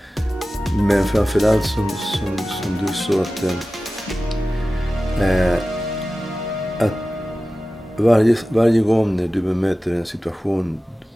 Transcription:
0.17 0.28 D#1 loud
0.17 1.14 D#3 medium
0.17 3.09 F#3 medium
0.17 1.14 A#3 medium
0.17 1.11 D#4 medium
0.17 1.11 F4 medium
0.17 1.11 F#4 medium
0.17 0.25 A#4 medium
0.17 1.11 A#4 medium
0.17 1.14 F5 medium
0.17 0.43 F#5 loud
0.17 kick loud
0.17 snare soft
0.17 closed hi-hat soft
0.17 closed hi-hat medium
0.17 riser medium
0.17 shaker soft
0.29 0.37 D#4 medium
0.29 closed hi-hat soft
0.29 shaker soft
0.41 0.50 A#4 medium
0.41 1.17 A#5 loud
0.41 closed hi-hat medium
0.41 open hi-hat loud
0.41 high woodblock medium
0.41 shaker medium
0.54 0.88 D#1 medium
0.54 0.62 D#4 medium
0.54 closed hi-hat medium
0.54 shaker soft
0.66 0.74 D#4 medium
0.66 kick loud
0.66 snare loud
0.66 snare soft
0.66 closed hi-hat medium
0.66 high conga medium
0.66 shaker soft
0.78 0.86 C5 medium
0.78 closed hi-hat soft
0.78 shaker soft
0.91 1.25 G#1 loud
0.91 0.99 D#4 medium
0.91 closed hi-hat medium
0.91 open hi-hat medium
0.91 high conga medium
0.91 high woodblock medium
0.91 shaker medium
1.03 1.11 D#4 medium
1.03 snare soft
1.03 closed hi-hat medium
1.03 low conga medium
1.03 shaker soft
1.15 2.13 G#3 medium
1.15 2.13 C4 medium
1.15 2.09 D#4 medium
1.15 2.09 F#4 medium
1.15 2.09 G#4 medium
1.15 1.23 A#4 medium
1.15 2.09 C5 medium
1.15 1.39 G#5 loud
1.15 kick loud
1.15 snare medium
1.15 closed hi-hat medium
1.15 shaker soft
1.27 1.35 D#4 medium
1.27 snare medium
1.27 closed hi-hat soft
1.27 high woodblock medium
1.27 shaker soft
1.39 1.74 G#1 medium
1.39 1.48 D#4 medium
1.39 1.91 A#5 loud
1.39 closed hi-hat medium
1.39 open hi-hat loud
1.39 shaker medium
1.52 1.60 C5 medium
1.52 snare soft
1.52 closed hi-hat medium
1.52 shaker soft
1.64 1.72 D#4 medium
1.64 kick loud
1.64 snare loud
1.64 snare medium
1.64 closed hi-hat medium
1.64 shaker soft
1.77 1.87 G#2 loud
1.77 1.85 A#4 medium
1.77 closed hi-hat soft
1.77 shaker soft
1.89 1.97 D#4 medium
1.89 2.38 G#5 loud
1.89 closed hi-hat medium
1.89 open hi-hat loud
1.89 shaker medium
2.02 2.09 A#4 medium
2.02 closed hi-hat medium
2.02 shaker soft
2.13 2.24 D#1 loud
2.13 3.11 D#3 medium
2.13 4.08 A#3 medium
2.13 3.07 D#4 medium
2.13 2.22 D#4 medium
2.13 3.07 F#4 medium
2.13 3.07 A#4 medium
2.13 3.11 F#5 medium
2.13 kick loud
2.13 snare medium
2.13 closed hi-hat medium
2.13 closed hi-hat soft
2.13 shaker soft
2.26 2.34 C#5 medium
2.26 closed hi-hat soft
2.26 shaker soft
2.38 2.46 D#4 medium
2.38 3.08 F#5 loud
2.38 snare medium
2.38 closed hi-hat medium
2.38 open hi-hat loud
2.38 high woodblock medium
2.38 shaker medium
2.50 2.84 D#1 medium
2.50 2.58 A#4 loud
2.50 snare soft
2.50 closed hi-hat medium
2.50 high woodblock medium
2.50 shaker soft
2.63 2.71 D#4 medium
2.63 kick loud
2.63 snare loud
2.63 snare medium
2.63 closed hi-hat medium
2.63 high conga medium
2.63 shaker soft
2.75 2.83 D#4 medium
2.75 closed hi-hat soft
2.75 shaker soft
2.87 3.21 A#1 loud
2.87 2.95 D#4 medium
2.87 snare medium
2.87 closed hi-hat medium
2.87 open hi-hat loud
2.87 high conga medium
2.87 high woodblock medium
2.87 shaker medium
3.00 3.08 C5 medium
3.00 snare soft
3.00 closed hi-hat medium
3.00 low conga medium
3.00 shaker soft
3.12 4.09 G#3 medium
3.12 3.20 A#3 medium
3.12 4.06 C#4 medium
3.12 4.09 C#4 medium
3.12 4.06 F4 medium
3.12 4.06 G#4 medium
3.12 4.06 A#4 medium
3.12 3.58 F5 medium
3.12 kick loud
3.12 snare medium
3.12 closed hi-hat medium
3.12 shaker soft
3.24 snare medium
3.24 closed hi-hat soft
3.24 high woodblock medium
3.24 shaker soft
3.37 3.71 A#1 medium
3.37 3.45 A#3 medium
3.37 snare medium
3.37 closed hi-hat medium
3.37 open hi-hat loud
3.37 shaker medium
3.49 3.57 G#4 medium
3.49 snare medium
3.49 closed hi-hat medium
3.49 shaker soft
3.61 3.69 A#3 medium
3.61 kick loud
3.61 snare loud
3.61 closed hi-hat medium
3.61 closed hi-hat loud
3.61 shaker soft
3.74 3.84 A#2 loud
3.74 3.81 F4 loud
3.74 snare medium
3.74 closed hi-hat soft
3.74 high woodblock medium
3.74 shaker soft
3.86 3.94 A#3 medium
3.86 snare loud
3.86 closed hi-hat medium
3.86 open hi-hat loud
3.86 shaker medium
3.98 4.06 A#3 medium
3.98 snare loud
3.98 shaker soft
4.10 5.54 D#1 loud
4.10 8.51 D#3 medium
4.10 8.51 F#3 medium
4.10 8.51 A#3 medium
4.10 8.51 D#4 medium
4.10 8.51 F4 medium
4.10 8.51 F#4 medium
4.10 8.51 A#4 loud
4.10 8.51 D#5 loud
4.10 8.51 F5 medium
4.10 snare loud
4.10 clap medium

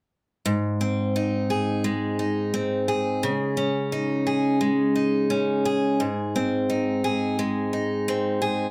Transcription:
0.46 3.23 G#2 medium
0.81 2.52 C4 soft
1.16 2.19 D#4 soft
1.50 2.88 G#4 soft
1.84 4.60 G#3 soft
2.19 3.60 D#4 soft
2.54 3.30 C4 soft
2.88 4.26 G#4 soft
3.23 6.00 C#3 medium
3.57 5.29 C#4 soft
3.92 4.95 D#4 soft
4.27 5.65 G#4 medium
4.61 7.38 G#3 medium
4.96 6.69 D#4 soft
5.30 6.07 C#4 medium
5.65 7.04 G#4 medium
6.00 8.71 G#2 medium
6.36 8.07 C4 medium
6.70 7.73 D#4 soft
7.04 8.41 G#4 medium
7.39 8.71 G#3 soft
7.73 8.71 D#4 soft
8.08 8.71 C4 medium
8.42 8.71 G#4 medium

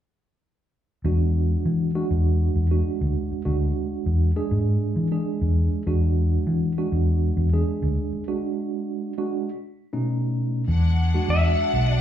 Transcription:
1.04 1.55 E2 medium
1.04 1.89 G#3 medium
1.04 1.90 D4 medium
1.04 1.90 F#4 medium
1.65 2.03 E3 medium
1.95 2.66 G#3 medium
1.95 2.66 D4 medium
1.95 2.66 F#4 medium
2.11 2.48 E2 medium
2.56 2.81 E2 medium
2.71 3.41 G#3 medium
2.71 3.41 D4 medium
2.71 3.41 F#4 medium
3.01 3.14 D2 medium
3.31 muted fingered electric bass stroke soft
3.45 3.71 D2 medium
3.45 4.30 G#3 medium
3.45 4.30 D4 medium
3.45 4.30 F#4 medium
4.06 4.31 E2 medium
4.36 5.07 G#3 medium
4.36 5.07 D4 medium
4.36 5.07 G#4 medium
4.51 4.77 G#2 medium
4.96 5.21 E3 medium
5.12 5.82 G#3 medium
5.12 5.82 D4 medium
5.12 5.82 G#4 medium
5.41 5.67 E2 medium
5.87 6.37 E2 loud
5.87 6.72 G#3 medium
5.87 6.72 D4 medium
5.87 6.72 F#4 medium
6.47 6.85 E3 medium
6.78 7.48 G#3 medium
6.78 7.48 D4 medium
6.78 7.48 F#4 medium
6.92 7.30 E2 medium
7.37 7.62 E2 medium
7.53 8.23 G#3 medium
7.53 8.23 D4 medium
7.53 8.23 G#4 medium
7.82 7.95 D2 medium
8.13 muted fingered electric bass stroke soft
8.28 9.12 G#3 medium
8.28 9.12 D4 medium
8.28 9.12 F#4 medium
9.18 9.48 G#3 medium
9.18 9.48 D4 medium
9.18 9.48 F#4 medium
9.93 10.63 B2 medium
9.93 10.63 A3 medium
9.93 10.63 C#4 medium
9.93 10.63 D#4 medium
10.68 11.18 E2 loud
10.68 12.01 G#3 medium
10.68 12.01 D4 medium
10.68 12.01 F#5 medium
11.14 11.98 G#3 medium
11.14 11.98 D4 medium
11.14 11.98 F#4 medium
11.28 11.54 E2 medium
11.28 11.91 E5 medium
11.73 11.99 B1 medium
11.91 12.01 D5 medium

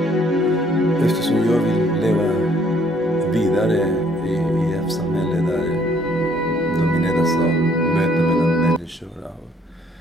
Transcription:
0.00 8.77 E3 medium
0.00 5.01 G#3 medium
0.00 5.00 C#4 medium
0.00 7.76 F#4 medium
0.00 8.77 B4 medium
4.99 8.77 B4 medium
4.99 8.77 B5 medium
5.31 8.77 B3 medium
5.31 8.77 D4 medium
5.66 8.77 G#4 medium

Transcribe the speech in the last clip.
eftersom jag vill leva vidare i, ett samhälle där domineras av möten mellan människor, av